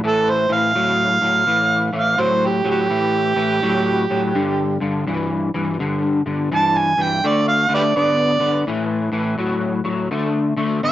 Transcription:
0.04 clean electric guitar A2 E3, harmonica A4
0.30 harmonica C5
0.49 clean electric guitar A2 E3, harmonica F5
0.75 clean electric guitar A2 F#3
1.21 clean electric guitar A2 F#3
1.47 clean electric guitar A2 E3
1.93 clean electric guitar A2 E3
1.99 harmonica F5
2.18 clean electric guitar A2 F#3
2.22 harmonica C5
2.46 harmonica G4
2.64 clean electric guitar A2 F#3
2.70 harmonica G4
2.90 clean electric guitar A2 E3
3.36 clean electric guitar A2 E3
3.62 clean electric guitar A2 F#3
4.10 clean electric guitar A2 F#3
4.35 clean electric guitar G2 D3
4.80 clean electric guitar G2 D3
5.07 clean electric guitar G2 E3
5.54 clean electric guitar G2 E3
5.79 clean electric guitar G2 D3
6.26 clean electric guitar G2 D3
6.51 clean electric guitar G2 E3, harmonica A5
6.78 harmonica G#5
6.97 clean electric guitar G2 E3
7.02 harmonica G5
7.24 clean electric guitar D3 A3, harmonica D5
7.48 harmonica F5
7.69 clean electric guitar D3 A3
7.75 harmonica G4 B4 D5
7.96 clean electric guitar D3 B3, harmonica D5
8.40 clean electric guitar D3 B3
8.67 clean electric guitar A2 E3
9.12 clean electric guitar A2 E3
9.38 clean electric guitar A2 F#3
9.84 clean electric guitar A2 F#3
10.11 clean electric guitar D3 A3
10.57 clean electric guitar D3 A3
10.83 clean electric guitar D3 B3, harmonica F5

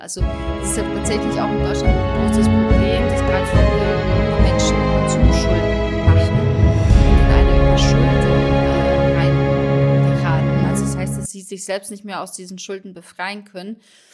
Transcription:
0.19 double bass section C#2, timpani C#3, trombone section C#3 C#4, cello section G#3, pipe organ C#4 E4 C#5 G#5, viola section E4, french horn section E4 C#5, violin section G#4 C#5 E5, taiko
0.48 double bass section C#2, violin section B4 D#5
0.75 double bass section C#2, violin section C#5 E5
1.03 double bass section C#2, viola section G#4, violin section C#5 E5
1.31 double bass section C#2, violin section B4 D#5
1.59 double bass section C#2, violin section C#5 E5
1.86 double bass section F#1, cello section A3, viola section F#4, french horn section F#4, pipe organ F#4 F#5, violin section A4 C#5 F#5, taiko
2.14 double bass section F#1, viola section G#4, violin section B4 E5
2.41 double bass section F#1, viola section A4, violin section C#5 F#5
2.70 double bass section F#1, cello section C#4, viola section F#4, violin section C#5 F#5, taiko
2.99 double bass section F#1, viola section G#4, violin section B4 E5
3.27 double bass section F#1, viola section A4, violin section C#5 F#5
3.54 double bass section G#1, timpani G#2, trombone section D#3 G#3, pipe organ G#3 G#4 D#5 C6, cello section G#3, french horn section G#4, violin section G#4 C5 D#5, viola section G#4, taiko
3.83 double bass section G#1, viola section F#4, violin section A4 C#5
4.11 double bass section G#1, viola section E4, violin section C5 D#5
4.39 double bass section G#1, cello section C4, viola section D#4, violin section C5 D#5, french horn section C5, taiko
4.67 double bass section G#1, viola section E4, violin section A4 C#5
4.95 double bass section G#1, viola section F#4
4.99 violin section C5 D#5
5.21 double bass section G#1, trombone section E3, cello section E4, viola section G#4, pipe organ B4 E5, french horn section B4, violin section E5, taiko, cymbal swell
5.27 timpani G#2, violin section B4 E5
5.36 timpani G#2
5.43 timpani G#2
5.49 double bass section G#1, timpani G#2, violin section A4 D#5
5.59 timpani G#2
5.67 timpani G#2
5.74 double bass section G#1, timpani G#2
5.80 timpani G#2, violin section B4 E5
5.88 timpani G#2
5.96 timpani G#2
6.03 double bass section G#1, timpani G#2, taiko low-mid
6.08 timpani G#2, violin section B4 E5
6.19 timpani G#2
6.26 timpani G#2
6.34 double bass section G#1, timpani G#2, violin section A4 D#5, taiko mid
6.41 timpani G#2
6.49 timpani G#2
6.56 timpani G#2
6.61 double bass section G#1, timpani G#2, violin section B4 E5, taiko low
6.72 timpani G#2
6.80 timpani G#2
6.89 double bass section C#2, timpani C#3, trombone section F3 G#3, pipe organ G#3 G#4 C#5 F5, cello section C#4, viola section F4 G#4, french horn section G#4 C#5, violin section C#5 G#5, concert bass drum, taiko, crash, sub drop
6.96 timpani C#3
7.03 timpani C#3
7.10 timpani C#3
7.16 timpani C#3
7.23 timpani C#3
7.29 timpani C#3
7.36 timpani C#3
7.43 timpani C#3
7.50 timpani C#3
7.56 timpani C#3
7.63 timpani C#3
7.69 timpani C#3
7.77 timpani C#3
7.84 timpani C#3
7.90 timpani C#3
7.97 timpani C#3
8.04 timpani C#3
8.17 timpani C#3
8.23 timpani C#3
8.30 timpani C#3
8.37 timpani C#3
8.44 timpani C#3
8.51 timpani C#3
8.57 timpani C#3
8.65 timpani C#3
8.71 timpani C#3
8.78 timpani C#3
8.84 timpani C#3
8.91 timpani C#3
8.98 timpani C#3
9.04 timpani C#3
9.11 timpani C#3
9.18 timpani C#3
9.24 timpani C#3
9.31 timpani C#3
9.38 timpani C#3
9.44 timpani C#3
9.50 timpani C#3
9.56 timpani C#3
9.63 timpani C#3
9.69 timpani C#3
9.76 timpani C#3
9.83 timpani C#3
9.90 timpani C#3
9.97 timpani C#3
10.03 timpani C#3
10.10 timpani C#3
10.17 timpani C#3
10.23 timpani C#3
10.30 timpani C#3
10.36 timpani C#3
10.43 timpani C#3
10.49 timpani C#3
10.55 timpani C#3
10.62 timpani C#3

